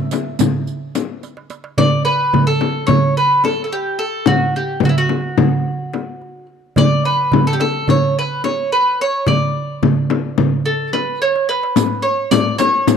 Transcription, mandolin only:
Already playing: E5
1.78 D5
2.05 B4
2.47 A4
2.87 C#5
3.17 B4
3.45 A4
3.64 A4
3.73 G4
3.99 A4
4.27 F#4
4.56 G4
4.85 F#4
4.89 E4
4.98 F#4
6.78 D5
7.05 B4
7.47 A4
7.53 G4
7.61 A4
7.90 C#5
8.19 B4
8.44 C#5
8.72 B4
9.01 C#5
9.28 D5
10.66 A4
10.93 B4
11.22 C#5
11.49 B4
12.02 C#5
12.31 D5
12.58 C#5

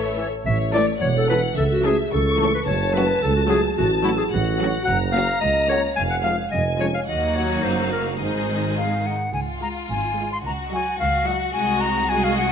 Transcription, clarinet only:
0.18 A4
0.46 E5
0.73 D5
1.01 C#5
1.17 A4
1.29 B4
1.57 A4
1.72 F#4
1.85 G#4
2.12 A4
2.54 B4
2.66 C#5
2.94 B4
3.22 A4
3.36 F#4
3.49 G#4
3.78 F#4
4.03 E4
4.17 G#4
4.30 F#4
4.85 F#5
5.12 F5
5.41 D#5
5.69 C#5
5.96 G#5
6.10 F#5
6.24 F5
6.51 D#5
6.80 C#5
6.94 F5
7.07 D#5
7.35 C#5
7.63 C5
7.92 A#4
8.21 C5

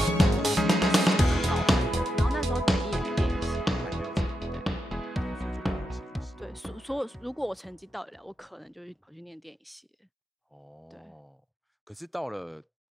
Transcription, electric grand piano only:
Already playing: G#3 C#4 D#4 G#4
0.57 G#3 C#4 D#4 G#4
1.19 G#3 B3 E4 G#4
2.93 G#3 B3 E4 G#4
3.17 G#3 B3 E4 G#4
4.91 G#3 B3 E4 G#4
5.16 F#3 B3 D#4 F#4
6.89 F#3 B3 D#4 F#4
7.14 F#3 B3 D#4 F#4
8.88 F#3 B3 D#4 F#4

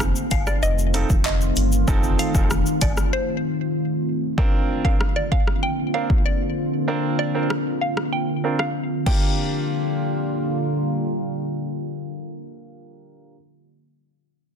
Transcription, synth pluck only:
0.31 F5
0.47 D5
0.63 D#5
1.25 D#5
2.19 F5
2.82 D5
3.13 C5
4.85 F5
5.16 D5
5.32 F5
5.63 G5
5.94 F5
6.26 D5
7.19 D5
7.81 F5
8.12 G5
8.59 F5
9.06 G5

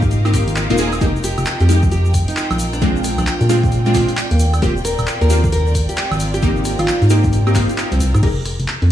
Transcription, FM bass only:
Already playing: G#2
0.48 G#1
0.70 D#1
1.01 F1
1.38 F1
1.61 F2
2.51 A#1
2.82 A#1
3.18 A#1
3.41 A#2
4.31 D#2
4.62 D#1
4.99 D#1
5.21 D#2
6.12 G#1
6.43 G#1
6.79 G#1
7.02 G#2
7.92 C2
8.01 C2
8.15 G#2
8.23 F1
8.60 F1
8.82 F2

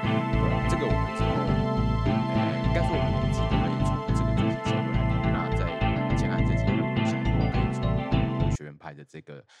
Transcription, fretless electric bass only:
0.04 A2
0.33 A1
0.62 A1
0.78 muted fretless electric bass stroke
0.90 A1
1.19 A1
1.47 G1
1.77 A1
2.06 A2
2.22 muted fretless electric bass stroke
2.35 A2
2.64 A1
2.93 E1
3.08 F#1
3.21 G1
3.37 A1
3.51 A1
3.80 G1
4.08 A1
4.37 A2
4.53 muted fretless electric bass stroke
4.66 A2
4.94 A1
5.23 A1
5.39 muted fretless electric bass stroke
5.52 A1
5.81 A1
5.97 muted fretless electric bass stroke
6.10 G1
6.38 A1
6.67 A2
6.83 muted fretless electric bass stroke
6.96 A2
7.25 A1
7.54 A1
7.70 muted fretless electric bass stroke
7.83 A1
8.12 A1
8.27 muted fretless electric bass stroke
8.40 G1

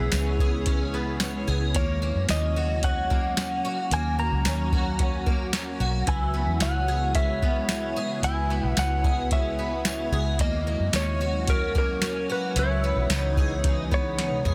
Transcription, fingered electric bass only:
0.00 B1
0.12 C#2
1.48 C#2
1.74 D#2
2.15 F#2
2.29 D#2
3.91 D#2
4.32 C#2
4.45 D#2
5.80 B1
6.07 C#2
6.47 E2
6.61 C#2
8.22 C#2
8.63 B1
8.77 C#2
10.12 C#2
10.39 D#2
10.79 F#2
10.93 D#2
12.56 C#2
12.96 B1
13.09 C#2
14.45 B1

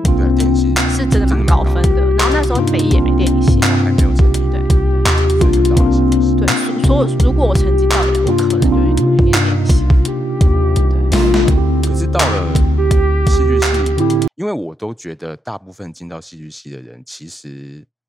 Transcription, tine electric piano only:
0.04 C3 A#3 D4
0.08 F4
2.54 C3 A#3 D4
2.59 F4
2.90 C3 A#3 D4
2.94 F4
5.40 C3 A#3 D4
5.44 F4
5.75 C3 A#3 D4
5.80 F4
8.26 C3 A#3 D4
8.30 F4
8.61 C3 A#3 D4
8.66 D#4
8.72 F4
11.11 C3 A#3 D4
11.15 F4
11.47 D3 C4 E4
11.51 F#4
11.58 G4
13.97 D3 C4 E4
14.01 G4

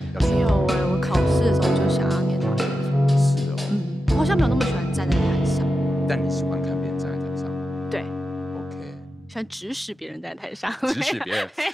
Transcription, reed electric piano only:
0.21 C#3 F#3 B3 E4 B4
1.15 C#3 B3 E4 F#4 B4
1.62 C#3 F#3 B3 E4 A4
4.09 C#3 F#3 B3 E4 A4
5.08 C#3 F#3
5.13 B3 E4
5.18 A4

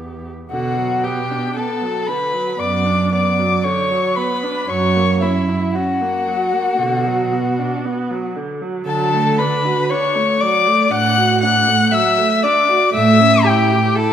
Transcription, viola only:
Already playing: B3
0.51 D3
0.78 F#3
1.04 B3
1.31 D4
1.57 B3
1.82 F#3
2.09 D3
2.34 F#3
2.59 B3
2.85 D4
3.12 B3
3.39 F#3
3.64 D3
3.91 F#3
4.17 B3
4.44 D4
4.71 F#3
4.96 A#3
5.23 C#4
5.49 E4
5.75 C#4
6.02 A#3
6.28 F#3
6.53 A#3
6.79 D3
7.06 F#3
7.32 B3
7.59 D4
7.85 B3
8.11 F#3
8.36 D3
8.62 F#3
8.88 F#3
9.14 A3
9.39 D4
9.65 F#4
9.91 D4
10.16 A3
10.42 F#3
10.68 A3
10.93 D4
11.17 F#4
11.43 D4
11.68 A3
11.92 F#3
12.18 A3
12.44 D4
12.69 F#4
12.94 A3
13.20 C#4
13.45 E4
13.71 G4
13.96 E4

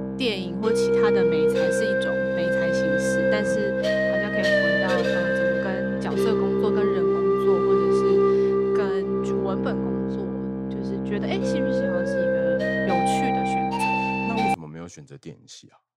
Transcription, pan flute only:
0.63 A#4
1.55 C5
3.83 D#5
4.43 D#5
4.54 D5
4.88 C5
4.97 A#4
5.03 C5
6.11 A4
6.15 G4
11.41 C5
12.59 D#5
12.88 G5
13.71 A#5
13.79 A5
14.37 G5

